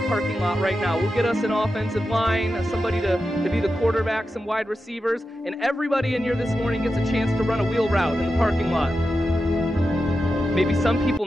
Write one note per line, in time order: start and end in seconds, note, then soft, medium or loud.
0.00 2.26 G#3 medium
0.00 2.23 C4 medium
0.00 2.27 D#4 medium
0.00 0.39 C5 medium
0.00 2.23 C5 medium
0.08 0.17 G#2 medium
0.23 0.33 G#2 soft
0.39 0.48 G#2 medium
0.39 1.31 G#4 medium
0.55 0.64 G#2 soft
0.71 0.80 G#2 soft
0.85 0.95 G#2 medium
1.01 1.11 G#2 medium
1.17 1.27 G#2 soft
1.33 1.42 G#3 medium
1.33 2.25 D#4 medium
1.49 1.58 G#3 medium
1.64 1.74 G#2 medium
1.80 1.89 G#2 medium
1.96 2.05 G#2 medium
2.11 2.21 G#2 soft
2.27 2.36 F2 medium
2.27 4.10 G#3 medium
2.27 4.11 C4 medium
2.27 4.14 F4 medium
2.27 3.19 F4 medium
2.27 4.11 C5 medium
2.43 2.52 F2 soft
2.58 2.68 F2 soft
2.74 2.83 F2 soft
2.90 2.99 F2 medium
3.05 3.15 F2 soft
3.21 3.30 F3 soft
3.21 4.13 D4 medium
3.36 3.46 F3 soft
3.52 3.61 F2 medium
3.67 3.77 F2 soft
3.83 3.93 F2 soft
3.98 4.08 F2 soft
5.09 5.98 D4 soft
6.01 7.85 A1 soft
6.01 6.11 A2 medium
6.01 7.85 A2 soft
6.01 7.85 A3 medium
6.01 7.90 C4 soft
6.01 9.73 E4 medium
6.01 7.85 A4 soft
6.01 9.73 E5 medium
6.01 9.73 E5 soft
6.18 6.27 A3 soft
6.33 6.43 A2 soft
6.49 6.58 A2 medium
6.65 6.74 A2 soft
6.80 6.89 A3 soft
6.96 7.05 A2 medium
7.12 7.21 A2 soft
7.27 7.36 A2 soft
7.42 7.52 A2 medium
7.58 7.68 A2 soft
7.74 7.83 A3 soft
7.89 9.73 E1 soft
7.89 9.73 E2 soft
7.89 7.99 E2 medium
7.89 11.17 G#3 medium
7.89 9.77 B3 medium
7.89 8.81 B3 medium
7.89 11.17 G#4 soft
8.05 8.14 E3 soft
8.20 8.30 E2 soft
8.36 8.45 E2 medium
8.51 8.61 E2 medium
8.67 8.76 E3 soft
8.82 8.92 E2 medium
8.82 9.77 E4 medium
8.98 9.07 E2 soft
9.14 9.23 E2 soft
9.29 9.39 E2 medium
9.44 9.54 E2 medium
9.60 9.70 E3 soft
9.76 11.17 F1 soft
9.76 9.86 F2 medium
9.76 11.17 F2 medium
9.76 11.17 C4 medium
9.76 11.17 D4 medium
9.76 11.17 F4 medium
9.76 11.17 C5 medium
9.76 11.17 C5 soft
9.92 10.01 F3 medium
10.07 10.17 F2 soft
10.23 10.33 F2 medium
10.39 10.49 F2 soft
10.55 10.64 F3 soft
10.71 10.80 F2 medium
10.86 10.95 F2 soft
11.01 11.11 F2 soft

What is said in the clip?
parking lot right now? We'll get us an offensive line, somebody to, to be the quarterback, some wide receivers, and everybody in here this morning gets a chance to run a wheel route in the parking lot. Maybe some people